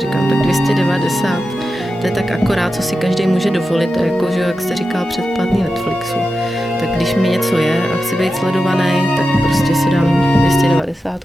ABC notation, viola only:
X:1
M:3/4
L:1/16
Q:1/4=67
K:Ebm
V:1 name="Viola"
=G, B, D E E, A, C E F, A, B, =D | E, G, B, E B, G, E, G, B, E B, G, | [K:Bbm] d2 c6 B2 c2 | d2 e2 d2 c2 B2 G2 |]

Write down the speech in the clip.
říkám, tak 290, to je tak akorát, co si každý může dovolit, to je jako, že jak jste říkal, předplatný Netflixu. Tak když mi něco je a chci být sledovaný, tak prostě si dám 290